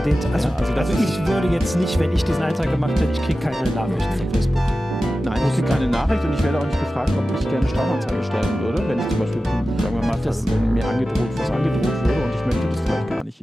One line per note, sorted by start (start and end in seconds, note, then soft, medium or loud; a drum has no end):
0.00 0.10 G1 medium
0.00 0.13 G3 soft
0.00 0.12 A3 medium
0.00 0.14 B3 soft
0.00 0.12 D4 medium
0.00 0.12 F4 medium
0.00 0.14 F4 soft
0.00 0.15 A4 soft
0.00 0.12 B4 medium
0.11 0.47 F3 medium
0.11 0.23 G3 medium
0.11 0.23 B3 medium
0.11 0.23 D4 medium
0.11 0.23 F4 medium
0.11 0.23 A4 medium
0.11 muted upright bass stroke soft
0.11 kick medium
0.11 crash medium
0.15 0.48 B3 medium
0.15 0.47 D4 medium
0.15 0.47 A4 medium
0.23 0.57 B1 medium
0.23 0.47 G3 medium
0.23 0.48 B3 medium
0.23 0.48 F4 medium
0.23 0.48 A4 medium
0.23 hi-hat pedal medium
0.46 snare soft
0.46 ride soft
0.58 0.91 A1 medium
0.58 0.81 G3 soft
0.58 0.82 B3 soft
0.58 0.91 B3 medium
0.58 0.82 F4 soft
0.58 0.91 F4 medium
0.58 0.91 A4 medium
0.58 0.91 D5 loud
0.58 kick soft
0.58 ride medium
0.62 0.83 A4 soft
0.80 1.24 G3 medium
0.80 1.24 B3 medium
0.80 1.24 D4 medium
0.80 1.24 F4 medium
0.80 1.24 G4 medium
0.92 1.25 G1 medium
0.92 1.15 G3 medium
0.92 1.16 B3 medium
0.92 1.28 D4 medium
0.92 1.16 F4 medium
0.92 1.17 A4 medium
0.92 1.28 A4 medium
0.92 1.28 B4 medium
0.92 1.28 E5 loud
0.92 kick soft
0.92 snare medium
0.92 hi-hat pedal medium
0.92 ride medium
1.14 ride soft
1.26 1.59 B1 medium
1.26 1.50 G3 soft
1.26 1.46 G3 medium
1.26 1.46 B3 soft
1.26 1.50 B3 soft
1.26 1.47 D4 soft
1.26 1.41 F4 medium
1.26 1.47 F4 soft
1.26 1.51 F4 soft
1.26 1.41 A4 medium
1.26 1.47 A4 medium
1.26 1.51 A4 medium
1.26 1.41 B4 medium
1.26 1.41 G5 medium
1.26 kick soft
1.26 ride medium
1.30 1.60 B3 medium
1.30 1.60 F4 medium
1.30 1.60 A4 medium
1.30 1.60 D5 medium
1.48 kick soft
1.60 1.93 E2 medium
1.60 1.83 G3 medium
1.60 1.96 A3 medium
1.60 1.84 B3 medium
1.60 1.96 D4 medium
1.60 1.84 F4 medium
1.60 1.96 F4 medium
1.60 1.84 A4 medium
1.60 1.96 C5 loud
1.60 kick soft
1.60 snare medium
1.60 hi-hat pedal medium
1.60 ride medium
1.82 1.93 G3 medium
1.82 1.94 B3 medium
1.82 1.93 D4 medium
1.82 1.94 F4 medium
1.82 1.94 A4 medium
1.82 ride soft
1.94 2.27 F2 medium
1.94 2.17 G3 soft
1.94 2.16 A3 medium
1.94 2.18 B3 soft
1.94 2.17 D4 medium
1.94 2.18 F4 soft
1.94 2.17 F4 medium
1.94 2.19 A4 soft
1.94 2.16 B4 medium
1.94 kick soft
1.94 ride medium
2.15 2.61 A3 medium
2.15 2.61 D4 medium
2.15 2.61 F4 medium
2.15 2.61 B4 medium
2.15 kick medium
2.15 crash medium
2.27 2.62 G2 medium
2.27 2.51 G3 medium
2.27 2.51 B3 medium
2.27 2.62 F4 medium
2.27 2.52 F4 medium
2.27 2.62 A4 medium
2.27 2.52 A4 medium
2.27 2.62 B4 medium
2.27 2.62 D5 medium
2.27 hi-hat pedal medium
2.50 ride soft
2.62 2.95 C2 medium
2.62 2.86 C3 soft
2.62 2.86 E3 soft
2.62 2.87 A#3 soft
2.62 2.87 D4 medium
2.62 2.75 E4 medium
2.62 2.75 C5 medium
2.62 kick soft
2.62 ride medium
2.66 2.75 A#3 medium
2.66 2.75 G4 medium
2.85 3.29 E3 medium
2.85 3.29 A#3 medium
2.85 3.29 C4 medium
2.85 3.29 D4 medium
2.85 3.29 E4 medium
2.85 3.29 G4 medium
2.85 3.30 G4 medium
2.85 3.30 C5 medium
2.96 3.30 D2 medium
2.96 3.20 C3 medium
2.96 3.20 E3 medium
2.96 3.20 A#3 medium
2.96 3.21 D4 medium
2.96 kick soft
2.96 snare medium
2.96 hi-hat pedal medium
2.96 ride medium
3.18 3.26 E4 medium
3.18 3.26 C5 medium
3.18 3.26 D5 medium
3.18 3.26 A#5 medium
3.18 ride soft
3.30 3.51 A#1 medium
3.30 3.54 C3 soft
3.30 3.55 E3 soft
3.30 3.54 G3 medium
3.30 3.55 A#3 soft
3.30 3.54 D4 medium
3.30 3.55 D4 medium
3.30 3.54 E4 medium
3.30 3.54 A#4 medium
3.30 kick soft
3.30 ride medium
3.52 4.19 E3 medium
3.52 3.97 A#3 medium
3.52 4.19 D4 medium
3.52 3.61 E4 medium
3.52 3.61 C5 medium
3.52 3.61 D5 medium
3.52 3.61 A#5 loud
3.52 muted upright bass stroke soft
3.56 4.19 G4 medium
3.64 3.98 A1 medium
3.64 3.88 C3 medium
3.64 3.85 E3 medium
3.64 3.88 E3 medium
3.64 3.85 A#3 medium
3.64 3.89 A#3 medium
3.64 3.85 C4 medium
3.64 3.85 D4 medium
3.64 3.89 D4 medium
3.64 3.85 G4 medium
3.64 kick soft
3.64 snare medium
3.64 hi-hat pedal medium
3.64 ride medium
3.99 4.32 G1 medium
3.99 4.22 G3 medium
3.99 4.22 B3 medium
3.99 4.23 F4 medium
3.99 4.14 G4 medium
3.99 4.23 A4 medium
3.99 4.14 B4 medium
3.99 4.14 F5 medium
3.99 4.14 A5 medium
3.99 kick soft
3.99 ride medium
4.22 4.32 F3 medium
4.22 4.32 A3 medium
4.22 4.33 B3 medium
4.22 4.32 D4 medium
4.22 4.33 G4 medium
4.33 4.66 F1 medium
4.33 4.56 G3 medium
4.33 4.56 B3 medium
4.33 4.57 F4 medium
4.33 4.57 A4 medium
4.33 kick soft
4.33 snare medium
4.33 hi-hat pedal medium
4.33 ride medium
4.55 4.99 G4 medium
4.55 4.99 B4 medium
4.55 4.99 F5 medium
4.55 4.99 A5 loud
4.67 5.01 A1 medium
4.67 4.91 G3 soft
4.67 4.91 B3 soft
4.67 4.92 F4 medium
4.67 4.92 A4 medium
4.67 kick soft
4.67 ride medium
4.90 5.34 F3 medium
4.90 5.34 A3 medium
4.90 5.34 B3 medium
4.90 5.34 D4 medium
4.90 5.34 G4 medium
5.01 5.35 B1 medium
5.01 5.25 G3 medium
5.01 5.25 B3 medium
5.01 5.25 F4 medium
5.01 5.17 G4 medium
5.01 5.26 A4 medium
5.01 5.17 B4 medium
5.01 5.17 F5 medium
5.01 5.17 B5 medium
5.01 kick soft
5.01 snare medium
5.01 hi-hat pedal medium
5.01 ride medium
5.24 ride soft
5.36 5.69 C2 medium
5.36 5.59 C3 soft
5.36 5.60 E3 soft
5.36 5.60 A#3 soft
5.36 5.60 D4 soft
5.36 5.51 E4 medium
5.36 5.50 C5 medium
5.36 5.51 D5 medium
5.36 5.51 A#5 loud
5.36 kick soft
5.36 ride medium
5.41 5.59 A#3 medium
5.41 5.59 E4 medium
5.41 5.59 G4 medium
5.41 5.59 C5 medium
5.58 5.69 E3 medium
5.58 5.69 A#3 medium
5.58 5.69 C4 medium
5.58 5.69 D4 medium
5.58 5.69 G4 medium
5.62 5.92 G3 medium
5.62 5.92 D4 medium
5.62 5.92 E4 medium
5.62 5.92 A#4 medium
5.70 5.82 A#1 medium
5.70 5.93 C3 medium
5.70 5.94 E3 medium
5.70 5.94 A#3 medium
5.70 5.94 D4 medium
5.70 kick soft
5.70 snare medium
5.70 hi-hat pedal medium
5.70 ride medium
5.82 5.92 G1 medium
5.92 6.04 E1 medium
5.92 6.01 E4 medium
5.92 6.00 C5 medium
5.92 6.01 D5 medium
5.92 6.00 C6 medium
5.92 snare soft
5.92 ride medium
6.04 6.38 D2 medium
6.04 6.27 C3 soft
6.04 6.27 E3 soft
6.04 6.28 A#3 soft
6.04 6.28 D4 soft
6.04 kick soft
6.09 6.39 D4 medium
6.09 6.39 G4 medium
6.09 6.39 A#4 medium
6.09 6.39 E5 medium
6.27 6.70 E3 medium
6.27 6.70 A#3 medium
6.27 6.71 C4 medium
6.27 6.71 D4 medium
6.27 6.71 A#4 medium
6.38 6.72 F2 medium
6.38 6.62 C3 medium
6.38 6.62 E3 medium
6.38 6.63 A#3 medium
6.38 6.63 D4 medium
6.38 kick soft
6.38 snare medium
6.38 hi-hat pedal medium
6.38 ride medium
6.43 6.75 D4 medium
6.43 6.75 G4 medium
6.43 6.75 A#4 medium
6.43 6.75 F5 loud
6.61 ride soft
6.72 7.06 E2 medium
6.72 6.96 C3 soft
6.72 6.96 E3 soft
6.72 6.96 A#3 soft
6.72 6.97 D4 medium
6.72 6.87 E4 medium
6.72 7.08 G4 medium
6.72 7.08 A#4 medium
6.72 6.87 C5 medium
6.72 6.87 D5 medium
6.72 6.87 A#5 medium
6.72 kick soft
6.72 ride medium
6.76 7.09 D4 medium
6.76 7.08 E5 loud
7.06 7.40 G2 medium
7.06 7.30 C3 medium
7.06 7.30 E3 medium
7.06 7.30 A#3 medium
7.06 7.31 D4 medium
7.06 kick soft
7.06 snare medium
7.06 hi-hat pedal medium
7.06 ride medium
7.11 7.31 A#3 medium
7.11 7.31 E4 medium
7.11 7.31 G4 medium
7.11 7.31 D5 medium
7.28 7.72 E3 medium
7.28 7.72 A#3 medium
7.28 7.72 C4 medium
7.28 7.73 D4 medium
7.28 7.73 G4 medium
7.28 ride soft
7.33 7.38 A#3 medium
7.33 7.38 E4 medium
7.33 7.38 G4 medium
7.33 7.38 D5 medium
7.40 7.73 A#2 medium
7.40 7.63 C3 soft
7.40 7.64 E3 soft
7.40 7.65 A#3 soft
7.40 7.65 D4 soft
7.40 kick soft
7.40 ride medium
7.45 7.63 A#3 medium
7.45 7.63 E4 medium
7.45 7.63 G4 medium
7.45 7.63 C5 medium
7.62 8.07 E4 medium
7.62 8.07 G4 medium
7.62 8.07 A#4 medium
7.62 8.07 C5 loud
7.62 kick medium
7.62 crash medium
7.74 8.08 A2 medium
7.74 7.98 C3 medium
7.74 7.98 E3 medium
7.74 7.95 E3 medium
7.74 7.95 A#3 soft
7.74 7.99 A#3 medium
7.74 7.95 C4 soft
7.74 7.95 D4 soft
7.74 7.99 D4 medium
7.74 8.09 E4 medium
7.74 7.95 A4 medium
7.74 8.09 C5 medium
7.74 8.09 D5 medium
7.74 8.09 A#5 medium
7.74 hi-hat pedal medium
8.08 8.42 G2 medium
8.08 8.32 G3 soft
8.08 8.33 B3 soft
8.08 8.31 B3 medium
8.08 8.33 F4 soft
8.08 8.31 F4 medium
8.08 8.31 A4 medium
8.08 8.34 A4 medium
8.08 8.30 D5 medium
8.08 kick soft
8.08 ride medium
8.30 8.75 B3 medium
8.30 8.75 F4 medium
8.30 8.39 G4 medium
8.30 8.75 A4 medium
8.30 8.39 B4 medium
8.30 8.75 D5 medium
8.30 8.39 F5 medium
8.30 8.39 A5 medium
8.42 8.76 F2 loud
8.42 8.95 F3 medium
8.42 8.67 G3 medium
8.42 8.95 A3 soft
8.42 8.95 B3 soft
8.42 8.67 B3 medium
8.42 8.95 D4 soft
8.42 8.67 F4 medium
8.42 8.95 G4 medium
8.42 8.67 A4 medium
8.42 kick soft
8.42 snare medium
8.42 hi-hat pedal medium
8.42 ride medium
8.77 9.10 D2 medium
8.77 9.00 G3 soft
8.77 9.00 A3 medium
8.77 9.01 B3 soft
8.77 8.99 D4 medium
8.77 9.01 F4 medium
8.77 9.00 F4 medium
8.77 9.02 A4 medium
8.77 9.00 C5 medium
8.77 kick soft
8.77 ride medium
8.98 9.10 F3 medium
8.98 9.64 F3 medium
8.98 9.10 A3 medium
8.98 9.10 B3 medium
8.98 9.64 B3 medium
8.98 9.10 D4 medium
8.98 9.64 D4 medium
8.98 9.11 E4 medium
8.98 9.07 G4 medium
8.98 9.64 A4 medium
8.98 9.07 B4 medium
8.98 9.07 F5 medium
8.98 9.07 A5 medium
9.11 9.44 A1 medium
9.11 9.34 G3 medium
9.11 9.35 B3 medium
9.11 9.35 F4 medium
9.11 9.35 A4 medium
9.11 kick soft
9.11 snare medium
9.11 hi-hat pedal medium
9.11 ride medium
9.33 ride soft
9.45 9.78 B1 medium
9.45 9.69 B2 medium
9.45 9.69 F#3 medium
9.45 9.69 A3 medium
9.45 9.60 F#4 medium
9.45 9.60 B4 medium
9.45 9.60 D5 medium
9.45 9.60 A5 medium
9.45 kick soft
9.45 ride medium
9.49 9.70 D4 medium
9.68 9.79 F#3 medium
9.68 9.79 A3 medium
9.68 9.79 B3 medium
9.68 9.79 D4 medium
9.68 9.79 A4 medium
9.79 10.12 F#1 medium
9.79 10.03 B2 medium
9.79 10.03 F#3 medium
9.79 10.03 A3 medium
9.79 10.04 D4 medium
9.79 kick soft
9.79 snare medium
9.79 hi-hat pedal medium
9.79 ride medium
10.01 10.09 E4 medium
10.01 10.09 B4 medium
10.01 10.09 D5 medium
10.01 10.09 G#5 medium
10.13 10.46 E1 medium
10.13 10.36 E3 soft
10.13 10.37 B3 medium
10.13 10.37 D4 soft
10.13 10.37 G#4 medium
10.13 kick soft
10.13 ride medium
10.47 10.80 G#1 medium
10.47 10.71 E3 medium
10.47 10.71 B3 medium
10.47 10.72 D4 medium
10.47 10.71 G#4 medium
10.47 kick soft
10.47 snare medium
10.47 hi-hat pedal medium
10.47 ride medium
10.70 10.81 E3 medium
10.70 10.81 G3 soft
10.70 10.81 A3 soft
10.70 10.81 C4 soft
10.70 10.81 G4 medium
10.81 11.14 A1 medium
10.81 11.05 A2 soft
10.81 11.05 G3 soft
10.81 11.03 G3 medium
10.81 11.06 C4 medium
10.81 11.03 C4 medium
10.81 10.97 E4 medium
10.81 11.03 E4 medium
10.81 11.06 E4 soft
10.81 10.96 A4 medium
10.81 11.03 B4 medium
10.81 10.97 C5 medium
10.81 10.97 G5 medium
10.81 kick soft
10.81 ride medium
11.06 11.36 G3 medium
11.06 11.37 C4 medium
11.06 11.36 E4 medium
11.06 11.36 A4 medium
11.15 11.48 B1 medium
11.15 11.39 A2 medium
11.15 11.39 G3 medium
11.15 11.40 C4 medium
11.15 11.40 E4 medium
11.15 kick soft
11.15 snare medium
11.15 hi-hat pedal medium
11.15 ride medium
11.37 11.50 A3 medium
11.37 11.46 E4 medium
11.37 11.50 E4 medium
11.37 11.51 G4 medium
11.37 11.46 A4 medium
11.37 11.46 C5 medium
11.37 11.50 C5 medium
11.37 11.46 A5 medium
11.37 ride medium
11.49 11.82 C2 medium
11.49 11.73 A2 soft
11.49 11.74 G3 soft
11.49 11.74 C4 soft
11.49 11.83 C4 medium
11.49 11.83 G4 medium
11.49 11.83 A4 medium
11.49 11.83 D5 loud
11.49 kick soft
11.54 11.75 E4 soft
11.72 12.16 E3 medium
11.72 12.16 G3 medium
11.72 12.16 A3 medium
11.72 12.16 C4 medium
11.72 12.16 G4 medium
11.83 12.16 B1 medium
11.83 12.07 A2 medium
11.83 12.08 G3 medium
11.83 12.08 C4 medium
11.83 12.05 C4 medium
11.83 12.08 E4 medium
11.83 12.06 G4 medium
11.83 12.06 A4 medium
11.83 12.06 E5 loud
11.83 kick soft
11.83 snare medium
11.83 hi-hat pedal medium
11.83 ride medium
12.05 12.50 C4 medium
12.05 12.50 G4 medium
12.05 12.50 A4 medium
12.05 12.50 D5 loud
12.05 kick medium
12.05 crash medium
12.18 12.51 A1 medium
12.18 12.41 A2 soft
12.18 12.42 G3 soft
12.18 12.42 C4 soft
12.18 12.43 E4 soft
12.51 12.85 E2 loud
12.51 12.76 A2 medium
12.51 12.76 G3 medium
12.51 12.74 A3 medium
12.51 12.76 C4 medium
12.51 12.73 E4 medium
12.51 12.77 E4 medium
12.51 12.74 G4 medium
12.51 12.74 C5 medium
12.51 kick soft
12.51 snare medium
12.51 hi-hat pedal medium
12.51 ride medium
12.74 12.87 E3 medium
12.74 12.86 A3 medium
12.74 12.86 C4 medium
12.74 12.86 G4 medium
12.74 ride soft
12.85 13.06 A2 medium
12.85 13.10 A2 soft
12.85 13.08 E3 medium
12.85 13.10 G3 medium
12.85 13.08 A3 medium
12.85 13.10 C4 medium
12.85 13.08 C4 medium
12.85 13.01 E4 medium
12.85 13.11 E4 soft
12.85 13.08 G4 medium
12.85 13.01 A4 medium
12.85 13.00 C5 medium
12.85 13.01 G5 medium
12.85 kick soft
12.85 ride medium
13.08 13.20 G3 medium
13.08 13.20 A3 medium
13.08 13.20 C4 medium
13.08 13.20 E4 medium
13.08 muted upright bass stroke soft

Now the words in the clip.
Den, also, ja, also, also ich würde jetzt nicht, wenn ich diesen Eintrag gemacht hätte, ich kriege keine Nachricht von Facebook. Nein, ich kriege keine Nachricht und ich werde auch nicht gefragt, ob ich gerne Strafanzeige stellen würde, wenn ich zum Beispiel, sagen wir mal, das, wenn mir angedroht, was angedroht würde und ich möchte das vielleicht gar nicht.